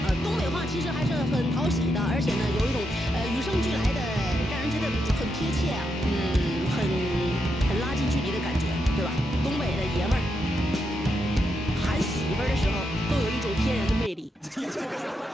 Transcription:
0.08 2.26 E2 medium
0.08 0.38 E2 medium
0.08 2.27 B2 medium
0.08 2.26 E3 loud
0.08 kick medium
0.39 floor tom medium
1.02 1.62 D2 medium
1.02 mid tom medium
1.34 mid tom medium
1.65 1.94 E2 loud
1.65 floor tom medium
1.98 2.26 D2 medium
2.27 2.57 B1 medium
2.27 2.59 E2 medium
2.27 2.58 B2 medium
2.27 2.57 E3 medium
2.27 snare medium
2.44 floor tom medium
2.58 2.74 A1 medium
2.58 2.88 A2 medium
2.58 2.89 E3 medium
2.58 2.90 A3 loud
2.58 kick loud
2.58 floor tom medium
2.58 crash loud
2.90 3.20 A1 medium
2.90 3.21 A2 medium
2.90 3.21 E3 medium
2.90 3.22 A3 loud
3.07 floor tom medium
3.22 3.51 A2 medium
3.22 3.52 E3 loud
3.22 3.53 A3 loud
3.53 3.82 A2 medium
3.53 3.83 E3 medium
3.53 3.84 A3 medium
3.53 floor tom medium
3.83 3.99 A1 medium
3.83 4.15 A2 medium
3.83 4.15 E3 medium
3.83 4.16 A3 medium
3.83 kick loud
3.83 floor tom medium
4.16 4.45 G#1 medium
4.16 4.46 A2 medium
4.16 4.46 E3 medium
4.16 4.47 A3 medium
4.16 mid tom medium
4.32 floor tom medium
4.47 4.78 A2 medium
4.47 4.78 E3 medium
4.47 4.79 A3 medium
4.64 4.92 A2 medium
4.79 5.09 A2 medium
4.79 5.09 E3 medium
4.79 5.09 A3 loud
4.94 floor tom medium
5.09 5.24 F1 medium
5.09 5.40 F2 medium
5.09 5.40 C3 medium
5.09 5.41 F3 loud
5.09 kick loud
5.09 floor tom medium
5.41 5.70 D2 medium
5.41 5.70 F2 medium
5.41 5.71 C3 medium
5.41 5.72 F3 loud
5.57 floor tom medium
5.71 6.03 F2 medium
5.71 6.04 C3 medium
5.71 6.04 F3 loud
6.03 6.34 F2 medium
6.03 6.33 F2 medium
6.03 6.35 C3 medium
6.03 6.36 F3 loud
6.03 floor tom medium
6.34 6.50 D2 loud
6.34 6.66 F2 medium
6.34 6.67 C3 medium
6.34 6.67 F3 loud
6.34 kick loud
6.34 floor tom medium
6.66 6.95 D2 medium
6.66 6.96 F2 medium
6.66 6.97 C3 medium
6.66 6.98 F3 medium
6.66 mid tom medium
6.82 floor tom medium
6.98 7.27 F2 medium
6.98 7.28 C3 medium
6.98 7.29 F3 medium
7.13 7.42 B1 medium
7.29 7.59 F2 medium
7.29 7.59 C3 medium
7.29 7.59 F3 loud
7.45 floor tom medium
7.60 7.76 E1 medium
7.60 7.91 E2 medium
7.60 7.92 B2 loud
7.60 7.92 E3 loud
7.60 kick loud
7.60 floor tom medium
7.92 8.21 D2 medium
7.92 8.23 E2 medium
7.92 8.24 B2 medium
7.92 8.24 E3 loud
8.08 floor tom medium
8.24 8.53 E2 loud
8.24 8.53 B2 medium
8.24 8.55 E3 loud
8.54 8.83 E2 medium
8.54 8.84 E2 medium
8.54 8.85 B2 medium
8.54 8.85 E3 medium
8.54 floor tom medium
8.85 9.01 D2 medium
8.85 9.16 E2 medium
8.85 9.16 B2 loud
8.85 9.17 E3 loud
8.85 kick loud
8.85 floor tom medium
9.17 9.46 D2 medium
9.17 9.47 E2 medium
9.17 9.49 B2 medium
9.17 9.49 E3 medium
9.17 mid tom medium
9.33 floor tom medium
9.49 9.78 E2 medium
9.49 9.79 B2 medium
9.49 9.80 E3 medium
9.65 9.94 F1 medium
9.80 10.10 E2 medium
9.80 10.10 B2 medium
9.80 10.10 E3 loud
9.96 floor tom medium
10.11 10.26 G#1 medium
10.11 10.42 G#2 loud
10.11 10.43 D#3 medium
10.11 10.44 G#3 loud
10.11 kick loud
10.11 floor tom medium
10.43 10.72 F2 medium
10.43 10.74 G#2 medium
10.43 10.75 D#3 medium
10.43 10.75 G#3 medium
10.58 floor tom medium
10.74 11.05 G#2 medium
10.74 11.06 D#3 loud
10.74 11.07 G#3 medium
10.74 snare medium
11.06 11.35 G#2 medium
11.06 11.36 G#2 medium
11.06 11.37 D#3 medium
11.06 11.38 G#3 medium
11.06 floor tom medium
11.06 mid tom medium
11.37 11.52 F2 medium
11.37 11.68 G#2 medium
11.37 11.69 D#3 medium
11.37 11.70 G#3 medium
11.37 kick loud
11.37 floor tom medium
11.68 11.97 F1 loud
11.68 11.98 G#2 medium
11.68 11.99 D#3 medium
11.68 11.99 G#3 medium
11.68 mid tom medium
11.85 floor tom medium
11.99 12.30 G#2 medium
11.99 12.31 D#3 medium
11.99 12.31 G#3 medium
11.99 snare medium
12.15 12.30 D#2 medium
12.31 12.46 F1 medium
12.31 12.61 G#2 medium
12.31 12.61 D#3 medium
12.31 12.62 G#3 medium
12.46 12.61 G#1 medium
12.46 floor tom medium
12.63 12.77 A1 medium
12.63 12.93 A2 medium
12.63 12.93 E3 loud
12.63 12.93 A3 loud
12.63 kick medium
12.63 floor tom medium
12.94 13.23 A1 medium
12.94 13.24 A2 medium
12.94 13.25 E3 medium
12.94 13.25 A3 medium
13.10 floor tom medium
13.25 13.55 A2 medium
13.25 13.56 E3 loud
13.25 13.57 A3 medium
13.56 13.86 A2 medium
13.56 13.87 E3 medium
13.56 13.88 A3 medium
13.56 floor tom medium
13.88 14.03 A1 loud
13.88 14.06 A2 medium
13.88 14.06 E3 medium
13.88 14.06 A3 medium
13.88 kick loud
13.88 floor tom medium

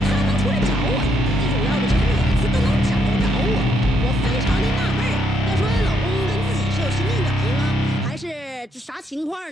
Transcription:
0.00 0.44 G1 loud
0.00 1.69 C2 medium
0.00 1.65 G2 loud
0.00 1.66 C3 loud
0.61 0.91 G1 medium
0.61 1.89 C2 medium
0.61 1.89 G2 medium
0.61 1.91 C3 medium
0.61 snare loud
0.61 open hi-hat medium
1.03 1.19 A#1 medium
1.25 1.72 G1 medium
1.25 open hi-hat medium
1.66 1.90 C2 medium
1.66 1.90 G2 medium
1.66 1.93 C3 medium
1.90 2.37 D#1 medium
1.90 4.22 C2 medium
1.90 4.23 G2 medium
1.90 4.22 C3 loud
1.90 kick loud
1.90 open hi-hat soft
2.31 kick medium
2.54 2.84 D#1 medium
2.54 open hi-hat medium
2.95 3.12 G1 medium
3.19 3.65 G#1 medium
3.19 4.46 C2 medium
3.19 4.47 G2 medium
3.19 4.48 C3 medium
3.19 snare medium
3.60 high tom medium
3.72 high tom medium
3.83 4.29 A#1 medium
3.83 kick medium
3.83 mid tom medium
4.24 4.45 C2 medium
4.24 4.47 G2 medium
4.24 4.46 C3 medium
4.24 floor tom loud
4.36 floor tom medium
4.46 7.80 C1 medium
4.46 7.96 C2 medium
4.46 7.99 G2 medium
4.46 kick loud
4.46 crash medium
4.50 8.00 C3 loud
5.54 mid tom medium
5.65 floor tom medium
5.76 kick medium

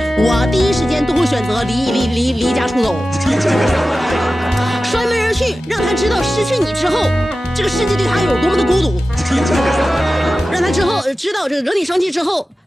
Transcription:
0.00 0.31 C#2 medium
0.00 0.62 D#4 loud
0.17 0.71 E3 medium
0.17 0.71 A#3 medium
0.17 0.72 D#4 medium
0.17 0.72 F#4 medium
0.17 kick soft
0.32 0.73 B1 medium
0.32 hi-hat pedal medium
0.32 ride medium
0.60 2.28 B3 medium
0.60 kick medium
0.60 ride medium
0.74 1.15 E1 medium
0.74 0.99 F#3 medium
0.74 0.99 B3 medium
0.74 0.99 E4 medium
0.74 1.00 G#4 medium
1.16 1.57 G#1 medium
1.16 hi-hat pedal medium
1.16 ride medium
1.44 ride soft
1.58 1.84 B1 medium
1.58 ride medium
1.85 1.99 G#3 medium
1.85 1.99 C#4 medium
1.85 2.00 F#4 medium
1.85 2.00 A#4 medium
1.85 muted upright bass stroke soft
1.85 snare soft
2.00 2.41 D#2 medium
2.00 hi-hat pedal medium
2.00 ride medium
2.28 snare soft
2.41 2.67 E2 medium
2.41 2.67 F#3 medium
2.41 2.67 B3 medium
2.41 2.68 B3 medium
2.41 2.67 E4 medium
2.41 2.68 G#4 medium
2.41 ride medium
2.69 2.87 B3 medium
2.69 muted upright bass stroke soft
2.83 3.24 F#2 medium
2.83 3.29 C#4 medium
2.83 hi-hat pedal medium
2.83 ride medium
3.25 3.66 G#2 medium
3.25 3.98 D#4 medium
3.25 ride medium
3.52 3.66 F#3 medium
3.52 3.66 B3 medium
3.52 3.67 E4 medium
3.52 3.67 G#4 medium
3.52 snare medium
3.68 4.08 D#2 medium
3.68 hi-hat pedal soft
3.68 ride medium
3.95 5.63 B3 medium
3.95 ride soft
4.09 4.50 E2 medium
4.09 5.27 F#3 medium
4.09 5.27 B3 medium
4.09 5.27 E4 medium
4.09 5.27 G#4 medium
4.09 ride medium
4.51 4.92 G#2 medium
4.51 hi-hat pedal medium
4.51 ride medium
4.94 5.35 E2 medium
4.94 ride medium
5.35 5.76 D#2 medium
5.35 hi-hat pedal medium
5.35 ride medium
5.64 ride soft
5.77 6.18 C#2 medium
5.77 6.02 G3 medium
5.77 6.18 B3 medium
5.77 6.03 C4 medium
5.77 6.03 F4 medium
5.77 6.03 A4 medium
5.77 snare soft
5.77 ride soft
6.05 6.42 F#3 medium
6.05 6.42 B3 medium
6.05 6.42 E4 medium
6.05 6.42 G#4 medium
6.05 kick medium
6.19 6.60 A#1 medium
6.19 6.64 C#4 medium
6.19 hi-hat pedal medium
6.19 ride medium
6.60 7.01 G#1 medium
6.60 7.34 D#4 medium
6.60 ride medium
6.89 snare soft
7.02 7.28 F#1 medium
7.02 hi-hat pedal medium
7.02 ride medium
7.30 8.99 B3 medium
7.30 muted upright bass stroke soft
7.30 ride soft
7.44 7.85 E1 medium
7.44 ride medium
7.72 7.86 F#3 medium
7.72 7.86 B3 medium
7.72 7.86 E4 medium
7.72 7.87 G#4 medium
7.86 8.27 G#1 medium
7.86 hi-hat pedal medium
7.86 ride medium
8.13 8.53 E3 medium
8.13 8.54 D#4 medium
8.13 8.54 F#4 medium
8.13 8.54 A#4 medium
8.28 8.69 C#2 medium
8.28 ride medium
8.56 8.69 F#3 medium
8.56 8.70 B3 medium
8.56 8.70 E4 medium
8.56 8.70 G#4 medium
8.70 9.11 B1 medium
8.70 hi-hat pedal soft
8.70 ride medium
8.99 ride soft
9.09 9.53 E2 medium
9.09 9.17 A#3 medium
9.13 9.56 B3 medium
9.13 ride medium
9.40 9.53 E3 medium
9.40 9.53 A#3 medium
9.40 9.54 D#4 medium
9.40 9.54 F#4 medium
9.54 9.95 C#2 medium
9.54 9.88 C#4 loud
9.54 hi-hat pedal medium
9.54 ride medium
9.82 10.02 E4 loud
9.82 snare soft
9.95 10.37 D#2 medium
9.95 ride medium
10.00 10.41 D#4 loud
10.23 10.63 F#3 medium
10.23 10.63 B3 medium
10.23 10.64 E4 medium
10.23 10.64 G#4 medium
10.38 10.79 E2 medium
10.38 hi-hat pedal medium
10.38 ride medium
10.65 10.79 E3 medium
10.65 10.79 A#3 medium
10.65 10.79 D#4 medium
10.65 10.79 F#4 medium
10.65 ride soft
10.69 11.04 C#4 medium
10.80 11.04 G#2 medium
10.80 ride medium

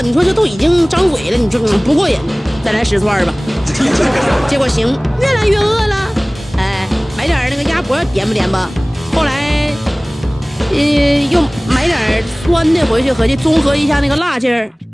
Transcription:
0.04 0.19 D2 medium
0.04 closed hi-hat medium
0.22 0.54 D2 medium
0.22 kick loud
0.22 snare loud
0.22 closed hi-hat medium
0.41 closed hi-hat medium
0.59 0.75 D2 medium
0.59 kick loud
0.59 closed hi-hat medium
0.77 0.94 D2 medium
0.77 closed hi-hat medium
0.96 1.28 D2 medium
0.96 kick loud
0.96 snare loud
0.96 closed hi-hat medium
1.16 snare soft
1.16 closed hi-hat medium
1.34 1.50 D2 medium
1.34 kick loud
1.34 closed hi-hat medium
1.52 1.68 D2 medium
1.52 closed hi-hat medium
1.71 2.03 D2 medium
1.71 kick loud
1.71 snare loud
1.71 closed hi-hat loud
1.90 closed hi-hat medium
2.08 2.24 D2 medium
2.08 kick loud
2.08 snare medium
2.27 2.43 D2 medium
2.27 snare medium
2.45 2.77 D2 loud
2.45 kick loud
2.45 snare medium
2.64 snare medium
2.82 2.99 D2 medium
2.82 kick loud
3.01 3.18 D2 medium
3.01 open hi-hat medium
3.19 3.36 D2 medium
3.19 kick loud
3.19 snare loud
3.37 3.55 D2 medium
3.37 open hi-hat medium
3.47 snare medium
3.57 3.74 D2 medium
3.57 kick loud
3.74 3.92 D2 medium
3.74 open hi-hat medium
3.93 4.11 D2 medium
3.93 kick loud
3.93 snare loud
4.11 4.29 D2 medium
4.11 open hi-hat medium
4.30 4.65 D2 loud
4.30 kick loud
4.30 snare medium
4.67 4.84 D2 medium
4.67 kick loud
4.67 high tom medium
4.85 5.03 D2 medium
5.05 5.22 D2 medium
5.05 kick loud
5.05 mid tom medium
5.23 5.40 D2 medium
5.23 mid tom medium
5.41 5.59 D2 medium
5.41 kick loud
5.41 floor tom loud
5.60 5.77 A1 medium
5.60 floor tom medium
5.79 5.97 G1 medium
5.79 kick loud
5.97 6.16 D2 medium
5.97 open hi-hat medium
6.16 6.34 G1 medium
6.16 kick loud
6.16 snare loud
6.35 6.53 G1 medium
6.35 open hi-hat medium
6.53 6.71 G1 loud
6.53 kick loud
6.72 6.90 G2 loud
6.72 open hi-hat medium
6.91 7.08 D2 loud
6.91 kick loud
6.91 snare loud
7.09 7.26 D2 loud
7.09 open hi-hat loud
7.28 7.45 C2 loud
7.28 kick loud
7.46 7.64 C2 medium
7.46 open hi-hat medium
7.65 8.00 G2 medium
7.65 kick loud
7.65 snare loud
7.84 open hi-hat loud
8.02 8.19 C2 medium
8.02 kick loud
8.20 8.37 C2 loud
8.20 open hi-hat medium
8.39 8.74 B1 loud
8.39 kick loud
8.39 snare loud
8.58 open hi-hat medium
8.76 8.93 A1 loud
8.76 kick loud
8.94 9.12 E2 loud
8.94 open hi-hat medium
9.13 9.30 A1 medium
9.13 kick loud
9.13 snare loud
9.31 9.49 A1 medium
9.31 open hi-hat medium
9.50 9.67 A1 loud
9.50 kick loud
9.68 9.86 A2 loud
9.68 open hi-hat medium
9.86 10.04 E2 loud
9.86 kick loud
9.86 snare loud
10.04 10.22 D2 loud
10.04 open hi-hat medium
10.23 10.40 D2 loud
10.23 kick loud
10.42 10.59 D2 medium
10.42 open hi-hat medium
10.60 10.95 A2 loud
10.60 kick loud
10.60 snare loud
10.79 open hi-hat medium
10.97 11.14 D2 loud
10.97 kick loud
11.15 11.32 D2 medium
11.15 open hi-hat medium
11.33 11.68 A1 loud
11.33 kick loud
11.33 snare loud
11.52 open hi-hat loud
11.70 11.88 G1 loud
11.70 kick loud
11.70 crash loud
11.89 12.06 D2 medium
11.89 open hi-hat medium
12.08 12.25 G1 loud
12.08 kick loud
12.08 snare loud
12.26 12.43 G1 medium
12.26 open hi-hat medium
12.45 12.62 G1 medium
12.45 kick loud
12.62 12.80 G2 medium
12.62 open hi-hat medium
12.82 12.99 D2 loud
12.82 kick loud
12.82 snare loud
12.99 13.17 D2 loud
12.99 open hi-hat medium
13.19 13.36 C2 loud
13.19 kick loud
13.36 13.54 C2 medium
13.36 open hi-hat medium
13.56 13.90 G2 medium
13.56 kick loud
13.56 snare loud
13.74 open hi-hat medium
13.92 14.10 C2 medium
13.92 kick loud
14.10 14.18 C2 loud
14.10 open hi-hat loud

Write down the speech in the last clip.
你说这都已经张嘴了，你说不过瘾，再来十串吧。结果行，越来越饿了。哎，买点那个鸭脖点吧点吧？后来，呃，又买点酸的回去，合计综合一下那个辣劲儿，